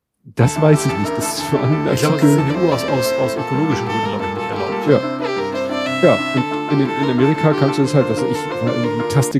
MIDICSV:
0, 0, Header, 1, 3, 480
1, 0, Start_track
1, 0, Key_signature, -1, "minor"
1, 0, Tempo, 331126
1, 571, Time_signature, 9, 3, 24, 8
1, 13503, End_track
2, 0, Start_track
2, 0, Title_t, "Fiddle"
2, 0, Program_c, 0, 110
2, 571, Note_on_c, 0, 69, 69
2, 988, Note_off_c, 0, 69, 0
2, 988, Note_on_c, 0, 69, 54
2, 1055, Note_on_c, 0, 67, 80
2, 1077, Note_off_c, 0, 69, 0
2, 1296, Note_on_c, 0, 69, 84
2, 1318, Note_off_c, 0, 67, 0
2, 1535, Note_on_c, 0, 70, 75
2, 1557, Note_off_c, 0, 69, 0
2, 1766, Note_off_c, 0, 70, 0
2, 1774, Note_on_c, 0, 69, 74
2, 1882, Note_off_c, 0, 69, 0
2, 2022, Note_on_c, 0, 69, 67
2, 2262, Note_on_c, 0, 67, 70
2, 2283, Note_off_c, 0, 69, 0
2, 2499, Note_on_c, 0, 69, 77
2, 2521, Note_off_c, 0, 67, 0
2, 2740, Note_on_c, 0, 72, 75
2, 2762, Note_off_c, 0, 69, 0
2, 3216, Note_on_c, 0, 70, 86
2, 3238, Note_off_c, 0, 72, 0
2, 3453, Note_on_c, 0, 69, 80
2, 3475, Note_off_c, 0, 70, 0
2, 3619, Note_on_c, 0, 74, 53
2, 3640, Note_off_c, 0, 69, 0
2, 3689, Note_on_c, 0, 72, 77
2, 3711, Note_off_c, 0, 74, 0
2, 3935, Note_on_c, 0, 74, 81
2, 3956, Note_off_c, 0, 72, 0
2, 4169, Note_on_c, 0, 72, 86
2, 4190, Note_off_c, 0, 74, 0
2, 4884, Note_off_c, 0, 72, 0
2, 4892, Note_on_c, 0, 69, 73
2, 5376, Note_on_c, 0, 67, 84
2, 5397, Note_off_c, 0, 69, 0
2, 5613, Note_off_c, 0, 67, 0
2, 5619, Note_on_c, 0, 69, 90
2, 5869, Note_on_c, 0, 70, 80
2, 5891, Note_off_c, 0, 69, 0
2, 6089, Note_off_c, 0, 70, 0
2, 6098, Note_on_c, 0, 69, 69
2, 6318, Note_off_c, 0, 69, 0
2, 6338, Note_on_c, 0, 69, 77
2, 6558, Note_off_c, 0, 69, 0
2, 6592, Note_on_c, 0, 67, 78
2, 6757, Note_off_c, 0, 67, 0
2, 6757, Note_on_c, 0, 67, 52
2, 6839, Note_on_c, 0, 69, 85
2, 6860, Note_off_c, 0, 67, 0
2, 7064, Note_off_c, 0, 69, 0
2, 7082, Note_on_c, 0, 72, 71
2, 7514, Note_off_c, 0, 72, 0
2, 7547, Note_on_c, 0, 67, 84
2, 7800, Note_on_c, 0, 70, 94
2, 7822, Note_off_c, 0, 67, 0
2, 8019, Note_off_c, 0, 70, 0
2, 8028, Note_on_c, 0, 72, 70
2, 8242, Note_off_c, 0, 72, 0
2, 8261, Note_on_c, 0, 74, 93
2, 8496, Note_on_c, 0, 76, 91
2, 8518, Note_off_c, 0, 74, 0
2, 9233, Note_on_c, 0, 69, 79
2, 9255, Note_off_c, 0, 76, 0
2, 9714, Note_on_c, 0, 67, 84
2, 9736, Note_off_c, 0, 69, 0
2, 9941, Note_off_c, 0, 67, 0
2, 9951, Note_on_c, 0, 69, 85
2, 10187, Note_on_c, 0, 70, 74
2, 10209, Note_off_c, 0, 69, 0
2, 10418, Note_off_c, 0, 70, 0
2, 10444, Note_on_c, 0, 69, 85
2, 10651, Note_off_c, 0, 69, 0
2, 10671, Note_on_c, 0, 69, 81
2, 10884, Note_off_c, 0, 69, 0
2, 10901, Note_on_c, 0, 67, 73
2, 11139, Note_on_c, 0, 69, 77
2, 11160, Note_off_c, 0, 67, 0
2, 11374, Note_off_c, 0, 69, 0
2, 11382, Note_on_c, 0, 72, 72
2, 11860, Note_on_c, 0, 70, 78
2, 11882, Note_off_c, 0, 72, 0
2, 12104, Note_on_c, 0, 69, 77
2, 12125, Note_off_c, 0, 70, 0
2, 12338, Note_on_c, 0, 72, 72
2, 12360, Note_off_c, 0, 69, 0
2, 12566, Note_on_c, 0, 74, 81
2, 12588, Note_off_c, 0, 72, 0
2, 12813, Note_on_c, 0, 70, 81
2, 12834, Note_off_c, 0, 74, 0
2, 13503, Note_off_c, 0, 70, 0
2, 13503, End_track
3, 0, Start_track
3, 0, Title_t, "Upright piano"
3, 0, Program_c, 1, 0
3, 571, Note_on_c, 1, 38, 61
3, 806, Note_on_c, 1, 57, 43
3, 812, Note_on_c, 1, 62, 43
3, 814, Note_on_c, 1, 64, 45
3, 1019, Note_off_c, 1, 57, 0
3, 1028, Note_off_c, 1, 62, 0
3, 1032, Note_off_c, 1, 64, 0
3, 1041, Note_on_c, 1, 57, 45
3, 1050, Note_on_c, 1, 62, 36
3, 1054, Note_on_c, 1, 64, 46
3, 1291, Note_on_c, 1, 33, 58
3, 1493, Note_off_c, 1, 57, 0
3, 1498, Note_off_c, 1, 62, 0
3, 1499, Note_off_c, 1, 64, 0
3, 1514, Note_on_c, 1, 57, 44
3, 1519, Note_on_c, 1, 62, 36
3, 1521, Note_on_c, 1, 64, 47
3, 1734, Note_off_c, 1, 57, 0
3, 1736, Note_off_c, 1, 62, 0
3, 1744, Note_off_c, 1, 64, 0
3, 1755, Note_on_c, 1, 57, 47
3, 1758, Note_on_c, 1, 62, 45
3, 1766, Note_on_c, 1, 64, 53
3, 1975, Note_off_c, 1, 38, 0
3, 1996, Note_on_c, 1, 38, 56
3, 2218, Note_off_c, 1, 57, 0
3, 2226, Note_off_c, 1, 62, 0
3, 2231, Note_off_c, 1, 64, 0
3, 2239, Note_on_c, 1, 57, 43
3, 2248, Note_on_c, 1, 62, 40
3, 2252, Note_on_c, 1, 64, 45
3, 2455, Note_off_c, 1, 57, 0
3, 2460, Note_off_c, 1, 62, 0
3, 2464, Note_off_c, 1, 64, 0
3, 2477, Note_on_c, 1, 57, 43
3, 2481, Note_on_c, 1, 62, 44
3, 2485, Note_on_c, 1, 64, 48
3, 2688, Note_off_c, 1, 33, 0
3, 2702, Note_off_c, 1, 38, 0
3, 2717, Note_off_c, 1, 57, 0
3, 2719, Note_off_c, 1, 62, 0
3, 2721, Note_off_c, 1, 64, 0
3, 2729, Note_on_c, 1, 45, 57
3, 2967, Note_on_c, 1, 57, 44
3, 2969, Note_on_c, 1, 60, 40
3, 2974, Note_on_c, 1, 64, 46
3, 3182, Note_off_c, 1, 57, 0
3, 3193, Note_off_c, 1, 60, 0
3, 3199, Note_off_c, 1, 64, 0
3, 3204, Note_on_c, 1, 57, 46
3, 3215, Note_on_c, 1, 60, 38
3, 3220, Note_on_c, 1, 64, 47
3, 3451, Note_on_c, 1, 40, 57
3, 3669, Note_off_c, 1, 57, 0
3, 3673, Note_off_c, 1, 60, 0
3, 3680, Note_off_c, 1, 64, 0
3, 3690, Note_on_c, 1, 57, 45
3, 3695, Note_on_c, 1, 60, 40
3, 3702, Note_on_c, 1, 64, 44
3, 3900, Note_off_c, 1, 57, 0
3, 3911, Note_off_c, 1, 60, 0
3, 3912, Note_off_c, 1, 64, 0
3, 3922, Note_on_c, 1, 57, 47
3, 3933, Note_on_c, 1, 60, 38
3, 3934, Note_on_c, 1, 64, 53
3, 4151, Note_off_c, 1, 45, 0
3, 4172, Note_on_c, 1, 45, 61
3, 4390, Note_off_c, 1, 57, 0
3, 4393, Note_off_c, 1, 60, 0
3, 4398, Note_off_c, 1, 64, 0
3, 4412, Note_on_c, 1, 57, 45
3, 4414, Note_on_c, 1, 60, 44
3, 4427, Note_on_c, 1, 64, 42
3, 4625, Note_off_c, 1, 57, 0
3, 4631, Note_off_c, 1, 60, 0
3, 4640, Note_off_c, 1, 64, 0
3, 4647, Note_on_c, 1, 57, 44
3, 4653, Note_on_c, 1, 60, 41
3, 4662, Note_on_c, 1, 64, 50
3, 4848, Note_off_c, 1, 40, 0
3, 4870, Note_off_c, 1, 45, 0
3, 4882, Note_off_c, 1, 57, 0
3, 4885, Note_off_c, 1, 60, 0
3, 4888, Note_on_c, 1, 46, 55
3, 4889, Note_off_c, 1, 64, 0
3, 5130, Note_on_c, 1, 55, 50
3, 5139, Note_on_c, 1, 57, 40
3, 5140, Note_on_c, 1, 58, 51
3, 5342, Note_off_c, 1, 55, 0
3, 5349, Note_off_c, 1, 57, 0
3, 5357, Note_off_c, 1, 58, 0
3, 5364, Note_on_c, 1, 55, 47
3, 5371, Note_on_c, 1, 57, 37
3, 5379, Note_on_c, 1, 58, 45
3, 5587, Note_off_c, 1, 46, 0
3, 5609, Note_on_c, 1, 46, 58
3, 5819, Note_off_c, 1, 55, 0
3, 5819, Note_off_c, 1, 57, 0
3, 5832, Note_off_c, 1, 58, 0
3, 5840, Note_on_c, 1, 55, 47
3, 5841, Note_on_c, 1, 57, 39
3, 5854, Note_on_c, 1, 58, 44
3, 6057, Note_off_c, 1, 55, 0
3, 6066, Note_off_c, 1, 57, 0
3, 6071, Note_off_c, 1, 58, 0
3, 6078, Note_on_c, 1, 55, 50
3, 6087, Note_on_c, 1, 57, 44
3, 6093, Note_on_c, 1, 58, 51
3, 6306, Note_off_c, 1, 46, 0
3, 6328, Note_on_c, 1, 46, 65
3, 6538, Note_off_c, 1, 55, 0
3, 6544, Note_off_c, 1, 57, 0
3, 6549, Note_off_c, 1, 58, 0
3, 6560, Note_on_c, 1, 55, 43
3, 6566, Note_on_c, 1, 57, 41
3, 6570, Note_on_c, 1, 58, 43
3, 6775, Note_off_c, 1, 55, 0
3, 6782, Note_off_c, 1, 57, 0
3, 6784, Note_off_c, 1, 58, 0
3, 6797, Note_on_c, 1, 55, 43
3, 6804, Note_on_c, 1, 57, 42
3, 6806, Note_on_c, 1, 58, 55
3, 7027, Note_off_c, 1, 46, 0
3, 7036, Note_off_c, 1, 55, 0
3, 7040, Note_off_c, 1, 57, 0
3, 7041, Note_off_c, 1, 58, 0
3, 7057, Note_on_c, 1, 48, 56
3, 7282, Note_on_c, 1, 60, 41
3, 7291, Note_on_c, 1, 62, 40
3, 7293, Note_on_c, 1, 64, 49
3, 7507, Note_off_c, 1, 60, 0
3, 7513, Note_off_c, 1, 62, 0
3, 7514, Note_off_c, 1, 64, 0
3, 7529, Note_on_c, 1, 60, 39
3, 7534, Note_on_c, 1, 62, 43
3, 7536, Note_on_c, 1, 64, 45
3, 7771, Note_on_c, 1, 43, 58
3, 7987, Note_off_c, 1, 60, 0
3, 7993, Note_off_c, 1, 62, 0
3, 7998, Note_off_c, 1, 64, 0
3, 8008, Note_on_c, 1, 60, 40
3, 8014, Note_on_c, 1, 62, 40
3, 8022, Note_on_c, 1, 64, 52
3, 8229, Note_off_c, 1, 60, 0
3, 8232, Note_off_c, 1, 62, 0
3, 8240, Note_off_c, 1, 64, 0
3, 8250, Note_on_c, 1, 60, 43
3, 8254, Note_on_c, 1, 62, 41
3, 8262, Note_on_c, 1, 64, 52
3, 8468, Note_off_c, 1, 48, 0
3, 8490, Note_on_c, 1, 48, 57
3, 8711, Note_off_c, 1, 60, 0
3, 8712, Note_off_c, 1, 62, 0
3, 8721, Note_off_c, 1, 64, 0
3, 8733, Note_on_c, 1, 60, 43
3, 8733, Note_on_c, 1, 62, 38
3, 8746, Note_on_c, 1, 64, 48
3, 8946, Note_off_c, 1, 60, 0
3, 8949, Note_off_c, 1, 62, 0
3, 8960, Note_off_c, 1, 64, 0
3, 8968, Note_on_c, 1, 60, 42
3, 8971, Note_on_c, 1, 62, 40
3, 8982, Note_on_c, 1, 64, 47
3, 9167, Note_off_c, 1, 43, 0
3, 9188, Note_off_c, 1, 48, 0
3, 9201, Note_off_c, 1, 60, 0
3, 9203, Note_off_c, 1, 62, 0
3, 9208, Note_off_c, 1, 64, 0
3, 9212, Note_on_c, 1, 50, 64
3, 9439, Note_on_c, 1, 57, 49
3, 9446, Note_on_c, 1, 62, 41
3, 9453, Note_on_c, 1, 65, 44
3, 9660, Note_off_c, 1, 57, 0
3, 9662, Note_off_c, 1, 62, 0
3, 9671, Note_off_c, 1, 65, 0
3, 9681, Note_on_c, 1, 57, 47
3, 9683, Note_on_c, 1, 62, 38
3, 9692, Note_on_c, 1, 65, 52
3, 9931, Note_on_c, 1, 45, 59
3, 10150, Note_off_c, 1, 57, 0
3, 10151, Note_off_c, 1, 62, 0
3, 10156, Note_off_c, 1, 65, 0
3, 10174, Note_on_c, 1, 57, 38
3, 10179, Note_on_c, 1, 62, 36
3, 10185, Note_on_c, 1, 65, 45
3, 10384, Note_off_c, 1, 57, 0
3, 10386, Note_off_c, 1, 62, 0
3, 10389, Note_off_c, 1, 65, 0
3, 10406, Note_on_c, 1, 57, 43
3, 10408, Note_on_c, 1, 62, 39
3, 10410, Note_on_c, 1, 65, 55
3, 10631, Note_off_c, 1, 50, 0
3, 10653, Note_on_c, 1, 50, 54
3, 10858, Note_off_c, 1, 57, 0
3, 10866, Note_off_c, 1, 62, 0
3, 10870, Note_off_c, 1, 65, 0
3, 10880, Note_on_c, 1, 57, 43
3, 10888, Note_on_c, 1, 62, 36
3, 10892, Note_on_c, 1, 65, 50
3, 11102, Note_off_c, 1, 57, 0
3, 11106, Note_off_c, 1, 62, 0
3, 11112, Note_off_c, 1, 65, 0
3, 11123, Note_on_c, 1, 57, 43
3, 11128, Note_on_c, 1, 62, 40
3, 11134, Note_on_c, 1, 65, 53
3, 11327, Note_off_c, 1, 45, 0
3, 11349, Note_off_c, 1, 50, 0
3, 11359, Note_off_c, 1, 57, 0
3, 11361, Note_off_c, 1, 62, 0
3, 11364, Note_off_c, 1, 65, 0
3, 11371, Note_on_c, 1, 50, 65
3, 11600, Note_on_c, 1, 58, 48
3, 11607, Note_on_c, 1, 62, 41
3, 11613, Note_on_c, 1, 65, 56
3, 11817, Note_off_c, 1, 58, 0
3, 11824, Note_off_c, 1, 62, 0
3, 11826, Note_off_c, 1, 65, 0
3, 11839, Note_on_c, 1, 58, 45
3, 11845, Note_on_c, 1, 62, 41
3, 11848, Note_on_c, 1, 65, 50
3, 12064, Note_off_c, 1, 50, 0
3, 12086, Note_on_c, 1, 50, 61
3, 12291, Note_off_c, 1, 58, 0
3, 12296, Note_off_c, 1, 62, 0
3, 12304, Note_off_c, 1, 65, 0
3, 12313, Note_on_c, 1, 58, 44
3, 12318, Note_on_c, 1, 62, 42
3, 12326, Note_on_c, 1, 65, 51
3, 12530, Note_off_c, 1, 58, 0
3, 12538, Note_off_c, 1, 62, 0
3, 12544, Note_off_c, 1, 65, 0
3, 12552, Note_on_c, 1, 58, 48
3, 12560, Note_on_c, 1, 62, 41
3, 12566, Note_on_c, 1, 65, 49
3, 12779, Note_off_c, 1, 50, 0
3, 12801, Note_on_c, 1, 50, 58
3, 13010, Note_off_c, 1, 58, 0
3, 13016, Note_off_c, 1, 62, 0
3, 13018, Note_off_c, 1, 65, 0
3, 13031, Note_on_c, 1, 58, 45
3, 13038, Note_on_c, 1, 62, 42
3, 13040, Note_on_c, 1, 65, 54
3, 13256, Note_off_c, 1, 58, 0
3, 13256, Note_off_c, 1, 62, 0
3, 13261, Note_off_c, 1, 65, 0
3, 13278, Note_on_c, 1, 58, 45
3, 13278, Note_on_c, 1, 62, 38
3, 13283, Note_on_c, 1, 65, 53
3, 13503, Note_off_c, 1, 50, 0
3, 13503, Note_off_c, 1, 58, 0
3, 13503, Note_off_c, 1, 62, 0
3, 13503, Note_off_c, 1, 65, 0
3, 13503, End_track
0, 0, End_of_file